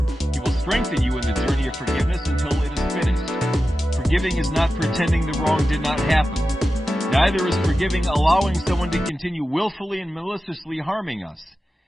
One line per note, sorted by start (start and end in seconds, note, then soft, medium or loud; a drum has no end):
0.00 4.01 D4 medium
0.00 8.11 B4 medium
0.00 4.01 E5 medium
0.00 4.01 F#5 medium
0.08 snare soft
0.08 shaker soft
0.20 0.39 D2 loud
0.20 open hi-hat loud
0.34 closed hi-hat medium
0.34 shaker medium
0.46 0.55 D2 medium
0.46 kick loud
0.46 snare loud
0.46 closed hi-hat soft
0.46 shaker medium
0.60 shaker soft
0.71 0.81 D1 medium
0.71 0.84 F#3 medium
0.71 0.85 B3 medium
0.71 0.85 D4 medium
0.71 0.85 E4 medium
0.71 0.85 A4 medium
0.71 open hi-hat loud
0.84 closed hi-hat medium
0.84 shaker medium
0.97 1.07 A1 loud
0.97 kick loud
0.97 closed hi-hat soft
0.97 shaker medium
1.11 shaker soft
1.23 1.32 D2 medium
1.23 open hi-hat loud
1.35 1.45 B1 loud
1.35 1.48 F#3 medium
1.35 1.48 B3 medium
1.35 1.48 D4 medium
1.35 1.49 E4 medium
1.35 1.49 A4 medium
1.35 closed hi-hat medium
1.35 shaker medium
1.48 kick loud
1.48 snare loud
1.48 closed hi-hat soft
1.48 shaker soft
1.62 shaker soft
1.74 1.85 D2 soft
1.74 open hi-hat loud
1.87 1.96 D2 medium
1.87 2.00 F#3 loud
1.87 2.00 B3 medium
1.87 2.00 D4 medium
1.87 2.00 E4 medium
1.87 2.00 A4 loud
1.87 closed hi-hat medium
1.87 shaker medium
2.00 2.09 D2 loud
2.00 kick loud
2.00 closed hi-hat soft
2.00 shaker medium
2.14 shaker soft
2.25 2.44 D2 loud
2.25 open hi-hat loud
2.38 closed hi-hat medium
2.38 shaker medium
2.51 2.60 D2 medium
2.51 kick loud
2.51 snare loud
2.51 closed hi-hat soft
2.51 shaker medium
2.65 shaker soft
2.76 2.86 D1 medium
2.76 3.25 F#3 medium
2.76 3.25 B3 medium
2.76 3.25 D4 medium
2.76 3.25 E4 medium
2.76 3.25 A4 medium
2.76 open hi-hat loud
2.90 closed hi-hat medium
2.90 shaker medium
3.02 kick loud
3.02 closed hi-hat soft
3.02 shaker medium
3.16 shaker soft
3.28 3.38 F#3 medium
3.28 3.38 B3 medium
3.28 3.38 D4 medium
3.28 3.38 E4 medium
3.28 3.38 A4 medium
3.28 open hi-hat loud
3.41 3.68 B2 medium
3.41 3.53 F#3 medium
3.41 3.54 B3 medium
3.41 3.54 D4 medium
3.41 3.54 E4 medium
3.41 3.54 A4 loud
3.41 closed hi-hat medium
3.41 shaker medium
3.54 kick loud
3.54 snare loud
3.54 closed hi-hat soft
3.54 shaker medium
3.67 3.99 D2 medium
3.67 shaker soft
3.79 open hi-hat loud
3.93 closed hi-hat medium
3.93 shaker medium
4.05 4.14 A1 loud
4.05 4.14 G3 loud
4.05 8.11 A3 medium
4.05 8.12 G4 medium
4.05 8.11 C#5 medium
4.05 kick loud
4.05 closed hi-hat soft
4.05 shaker medium
4.18 4.22 A3 loud
4.18 snare soft
4.18 shaker soft
4.30 4.49 A1 loud
4.30 4.37 B3 medium
4.30 open hi-hat loud
4.44 4.50 C#4 medium
4.44 closed hi-hat medium
4.44 shaker medium
4.56 4.66 A1 medium
4.56 4.63 B3 medium
4.56 kick loud
4.56 snare loud
4.56 closed hi-hat soft
4.56 shaker medium
4.69 4.78 A3 loud
4.69 shaker soft
4.81 4.91 A2 medium
4.81 4.95 G3 medium
4.81 4.88 G3 loud
4.81 4.95 B3 medium
4.81 4.95 C#4 medium
4.81 4.95 E4 medium
4.81 4.95 A4 medium
4.81 open hi-hat loud
4.95 5.04 A3 medium
4.95 closed hi-hat medium
4.95 shaker medium
5.07 5.17 E2 loud
5.07 5.17 B3 loud
5.07 kick loud
5.07 closed hi-hat soft
5.07 shaker medium
5.20 5.27 C#4 loud
5.20 shaker soft
5.33 5.42 A1 medium
5.33 5.39 B3 medium
5.33 open hi-hat loud
5.46 5.55 G2 loud
5.46 5.58 G3 medium
5.46 5.52 A3 medium
5.46 5.59 B3 medium
5.46 5.59 C#4 medium
5.46 5.59 E4 medium
5.46 5.59 A4 medium
5.46 closed hi-hat medium
5.46 shaker medium
5.59 5.65 G3 medium
5.59 kick loud
5.59 snare loud
5.59 closed hi-hat soft
5.59 shaker medium
5.72 5.78 G3 medium
5.72 shaker soft
5.84 5.95 A1 soft
5.84 5.91 B3 loud
5.84 open hi-hat loud
5.97 6.07 A1 medium
5.97 6.10 G3 loud
5.97 6.10 B3 medium
5.97 6.06 C#4 medium
5.97 6.10 C#4 medium
5.97 6.10 E4 medium
5.97 6.10 A4 loud
5.97 closed hi-hat medium
5.97 shaker medium
6.10 6.19 A1 loud
6.10 6.19 G3 loud
6.10 kick loud
6.10 closed hi-hat soft
6.10 shaker medium
6.23 6.27 A3 loud
6.23 shaker soft
6.35 6.54 A1 loud
6.35 6.42 B3 medium
6.35 open hi-hat loud
6.48 6.55 C#4 medium
6.48 closed hi-hat medium
6.48 shaker medium
6.61 6.71 A1 medium
6.61 6.68 B3 medium
6.61 kick loud
6.61 snare loud
6.61 closed hi-hat soft
6.61 shaker medium
6.74 6.83 A3 loud
6.74 shaker soft
6.87 6.96 A2 medium
6.87 7.35 G3 medium
6.87 6.93 G3 loud
6.87 7.35 B3 medium
6.87 7.35 C#4 medium
6.87 7.36 E4 medium
6.87 7.36 A4 medium
6.87 open hi-hat loud
7.00 7.09 A3 medium
7.00 closed hi-hat medium
7.00 shaker medium
7.13 7.22 B3 loud
7.13 kick loud
7.13 closed hi-hat medium
7.13 shaker medium
7.26 7.32 C#4 loud
7.26 shaker soft
7.38 7.48 G3 medium
7.38 7.48 B3 medium
7.38 7.45 B3 medium
7.38 7.48 C#4 medium
7.38 7.48 E4 medium
7.38 7.49 A4 medium
7.38 open hi-hat loud
7.51 7.79 F#2 medium
7.51 7.64 G3 medium
7.51 7.58 A3 medium
7.51 7.64 B3 medium
7.51 7.64 C#4 medium
7.51 7.64 E4 medium
7.51 7.64 A4 loud
7.51 closed hi-hat medium
7.51 shaker medium
7.64 7.70 G3 medium
7.64 kick loud
7.64 snare loud
7.64 closed hi-hat soft
7.64 shaker medium
7.77 8.10 A1 medium
7.77 7.83 G3 medium
7.77 shaker soft
7.90 7.96 B3 loud
7.90 open hi-hat loud
8.03 8.12 C#4 medium
8.03 closed hi-hat medium
8.03 shaker medium
8.15 8.25 D2 loud
8.15 8.25 F#3 loud
8.15 9.09 D4 medium
8.15 9.09 B4 medium
8.15 9.09 E5 medium
8.15 9.09 F#5 medium
8.15 kick loud
8.15 closed hi-hat soft
8.15 shaker medium
8.29 8.32 A3 loud
8.29 snare soft
8.29 shaker soft
8.41 8.59 D2 loud
8.41 8.47 B3 medium
8.41 open hi-hat loud
8.54 8.60 D4 medium
8.54 closed hi-hat medium
8.54 shaker medium
8.67 8.76 D2 loud
8.67 8.73 B3 medium
8.67 kick loud
8.67 snare loud
8.67 closed hi-hat medium
8.67 shaker medium
8.80 8.89 A3 loud
8.80 shaker soft
8.92 9.02 D1 medium
8.92 9.05 F#3 medium
8.92 8.99 F#3 loud
8.92 9.05 B3 medium
8.92 9.05 D4 medium
8.92 9.05 E4 medium
8.92 9.06 A4 medium
8.92 open hi-hat loud
9.06 9.09 A3 medium
9.06 closed hi-hat medium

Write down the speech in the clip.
He will strengthen you in the journey of forgiveness until it is finished. Forgiving is not pretending the wrong did not happen. Neither is forgiving allowing someone to continue willfully and maliciously harming us.